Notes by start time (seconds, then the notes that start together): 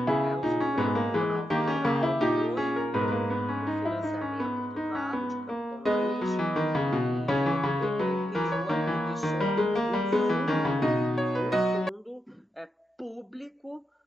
0.07 C#3 E4 G#4
0.43 A#2 D#4
0.60 C#4
0.78 G#2 B3
0.95 A#3
1.14 E3 G#3
1.50 D#3 A#3 G4
1.67 C#4
1.84 C#3 A#3
2.03 E4
2.21 A#2 D#4 G4
2.57 C#4 G#4
2.76 A#4
2.94 G#2 B3 B4
3.01 A#4
3.08 A#3 B4
3.30 B3
3.49 C#4
3.67 D#4
3.85 E4
4.03 D#4
4.21 C#4
4.40 B3
4.76 D#4
4.95 C#4
5.13 B3
5.49 A#3
5.85 G#3 B3 D#5
6.21 F#3
6.39 E3
6.56 D#3
6.75 C#3
6.93 B2
7.28 C#3 C#4 C#5
7.46 E3
7.64 C#3
7.82 G#3
7.99 F#3 B4
8.35 E3 A#4
8.52 C#5
8.69 D#3 A#3
8.87 E3
9.23 D#3
9.40 G3 A#4
9.57 G#3
9.75 A#3
9.93 G3
10.12 G#3 B3
10.29 E3
10.48 D#3 C#4
10.65 C#3
10.82 B2 D#4 D#5
11.18 C#5
11.35 B4
11.52 F#3 F#4 D#5